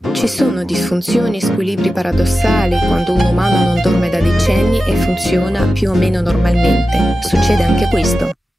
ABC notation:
X:1
M:3/4
L:1/16
Q:"Swing" 1/4=173
K:Fm
V:1 name="Violin"
z12 | z12 | z2 f4 g4 z2 | a2 g4 f2 d3- d/2 =d/2 |
e2 c4 e2 f4- | f2 z8 z2 | z2 f4 g4 z2 | a2 g4 f2 d4 |]
V:2 name="Steel-string acoustic guitar"
[F,A,EFc]2 z2 [F,A,EFc] z3 [F,A,EFc] z3 | [B,,F,A,DFB]2 z2 [B,,F,A,DFB] z3 [B,,F,A,DFB] z3 | [F,A,EFc]2 z2 [F,A,EFc] z3 [F,A,EFc] z3 | [F,A,DFB]2 z2 [F,A,DFB] z3 [F,A,DFB] z3 |
[F,A,EFc]2 z2 [F,A,EFc] z3 [F,A,EFc] z3 | [F,A,EFc]2 z2 [F,A,EFc] z3 [F,A,EFc] z3 | [F,A,DFB]2 z2 [F,A,DFB] z3 [F,A,DFB] z3 | [F,A,DFB]2 z2 [F,A,DFB] z3 [F,A,DFB] z3 |]
V:3 name="Steel-string acoustic guitar"
[F,CEA]2 z2 [F,CEA] z3 [F,CEA] z3 | [B,,F,A,DFB]2 z2 [B,,F,A,DFB] z3 [B,,F,A,DFB] z3 | [F,CEA]2 z2 [F,CEA] z3 [F,CEA] z3 | [F,A,DFB]2 z2 [F,A,DFB] z3 [F,A,DFB] z3 |
[F,CEA]2 z2 [F,CEA] z3 [F,CEA] z3 | [F,CEA]2 z2 [F,CEA] z3 [F,CEA] z3 | [F,A,DFB]2 z2 [F,A,DFB] z3 [F,A,DFB] z3 | [F,A,DFB]2 z2 [F,A,DFB] z3 [F,A,DFB] z3 |]
V:4 name="Upright bass" clef=bass
z12 | z12 | F,,,12 | B,,,12 |
F,,,12 | C,,4 G,,,4 A,,,4 | B,,,12 | F,,,12 |]